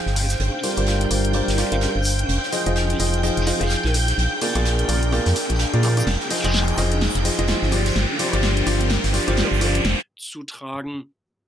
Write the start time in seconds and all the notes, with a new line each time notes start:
Already playing: D#4 G#4 C5 F5 G5 G6, riser
0.06 G1, snare
0.16 D4, closed hi-hat, open hi-hat
0.30 snare, closed hi-hat
0.40 G1, closed hi-hat
0.61 G3 F4 A#4 C5 D5, closed hi-hat, open hi-hat
0.77 G1 G3 F4 A#4 C5 D5, closed hi-hat
0.87 snare, closed hi-hat
1.01 closed hi-hat
1.11 G1 G3 F4 A#4 C5 D5, closed hi-hat, open hi-hat
1.25 closed hi-hat
1.33 G3 F4 A#4 C5 D5, closed hi-hat
1.48 G1, snare, open hi-hat
1.58 G3 F4 A#4 C5 D5, snare, closed hi-hat, open hi-hat
1.72 G1 G3 F4 A#4 C5 F5, closed hi-hat
1.81 snare, closed hi-hat
1.96 G1
2.05 closed hi-hat, open hi-hat
2.19 closed hi-hat
2.29 F1 D#4, closed hi-hat
2.43 snare
2.52 F3 F4 G#4 C5 D#5, closed hi-hat, open hi-hat
2.66 F1 F3 F4 G#4 C5 D#5, closed hi-hat
2.76 snare, closed hi-hat
2.90 closed hi-hat
2.99 F1 F3 F4 G#4 C5 D#5, closed hi-hat, open hi-hat
3.14 closed hi-hat
3.23 F3 F4 G#4 C5 D#5, closed hi-hat
3.37 F1, closed hi-hat
3.47 F3 F4 G#4 C5 D#5, closed hi-hat, open hi-hat
3.61 F1 F3 F4 G#4 C5 F5, closed hi-hat
3.70 snare, closed hi-hat
3.85 A#1, snare
3.94 D4, closed hi-hat, open hi-hat
4.08 snare, closed hi-hat
4.18 A#1, closed hi-hat
4.35 A#4
4.41 A#3 F4 G#4 A#4 D5, closed hi-hat, open hi-hat
4.55 A#1 A#3 F4 G#4 A#4 D5, closed hi-hat
4.65 snare, closed hi-hat
4.79 closed hi-hat
4.89 A#1 A#3 F4 G#4 A#4 D5, closed hi-hat, open hi-hat
5.03 closed hi-hat
5.12 A#3 F4 G#4 A#4 D5, closed hi-hat
5.26 F2, snare, open hi-hat
5.35 snare, closed hi-hat, open hi-hat
5.50 A#1, closed hi-hat
5.59 snare, closed hi-hat
5.74 A#2 A#3 F4 G#4 A#4 D5, closed hi-hat
5.83 F3 F4 G#4 A#4 D5, closed hi-hat, open hi-hat
5.97 F3 F4 G#4 A#4 D5, closed hi-hat
6.07 F1 D#4, snare, closed hi-hat
6.20 snare
6.30 F3 F4 G#4 C5 D#5, closed hi-hat, open hi-hat
6.44 F1 F3 F4 G#4 C5 D#5, closed hi-hat
6.51 C5, snare, closed hi-hat
6.68 closed hi-hat
6.78 F1 F3 F4 G#4 C5 D#5, closed hi-hat, open hi-hat
6.92 closed hi-hat
7.01 snare, closed hi-hat
7.15 F1, closed hi-hat
7.25 F3 F4 G#4 C5 D#5, closed hi-hat, open hi-hat
7.39 F1 F3 F4 G#4 C5 D#5, closed hi-hat
7.48 snare, closed hi-hat
7.62 G1, snare
7.72 F3 D4 F4 G4 C5 D5, closed hi-hat, open hi-hat
7.85 snare, closed hi-hat
7.90 A#4
7.96 G1, snare, closed hi-hat
8.19 F3 F4 G4 C5 D5, closed hi-hat, open hi-hat
8.33 G1 F3 F4 G4 C5 D5, closed hi-hat
8.43 snare, closed hi-hat
8.57 closed hi-hat
8.67 G1 F3 F4 G4 C5 D5, closed hi-hat, open hi-hat
8.81 closed hi-hat
8.89 snare, closed hi-hat
9.04 G1, snare, open hi-hat
9.14 F3 F4 G4 C5 D5, snare, closed hi-hat, open hi-hat
9.28 G1 F3 F4 G4 C5 D5, closed hi-hat
9.37 snare, closed hi-hat
9.52 G1
9.61 F3 F4 G4 C5 D5, closed hi-hat, open hi-hat
9.75 closed hi-hat
9.85 F1 D#4, snare, closed hi-hat
9.99 snare